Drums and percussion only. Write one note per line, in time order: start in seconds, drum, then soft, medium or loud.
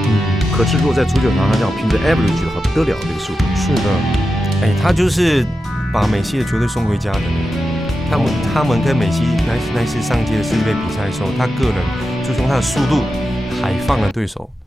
0.04 ride medium
0.41 kick loud
0.41 crash loud
0.78 ride medium
1.15 kick loud
1.15 ride medium
1.53 snare loud
1.53 ride loud
1.90 kick loud
1.90 ride medium
2.28 ride medium
2.64 kick loud
2.64 ride loud
3.02 ride medium
3.39 kick loud
3.39 ride medium
3.76 snare loud
3.76 ride loud
4.14 kick loud
4.14 ride medium
4.52 ride medium
4.88 kick loud
4.88 closed hi-hat medium
5.26 closed hi-hat medium
5.64 closed hi-hat medium
6.02 snare loud
6.02 closed hi-hat medium
6.40 closed hi-hat medium
6.77 closed hi-hat medium
7.14 kick loud
7.14 closed hi-hat medium
7.52 closed hi-hat medium
7.89 kick medium
7.89 closed hi-hat medium
8.26 snare medium
8.26 closed hi-hat medium
8.64 closed hi-hat medium
9.02 closed hi-hat medium
9.38 kick loud
9.38 closed hi-hat medium
9.76 closed hi-hat medium
10.14 kick medium
10.14 closed hi-hat medium
10.52 snare loud
10.52 closed hi-hat medium
10.89 closed hi-hat medium
11.26 closed hi-hat medium
11.63 kick loud
11.63 closed hi-hat medium
12.01 closed hi-hat medium
12.38 kick medium
12.38 closed hi-hat medium
12.76 snare loud
12.76 closed hi-hat medium
13.14 closed hi-hat medium
13.51 closed hi-hat medium
13.88 kick loud
13.88 closed hi-hat medium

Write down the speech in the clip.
嗯，可是如果在足球场上这样拼着 average 的话，不得了，这个速度。是的，哎，他就是把美西的球队送回家的呢。他们他们跟美西那那次上届的世界杯比赛的时候，他个人就用他的速度海放了对手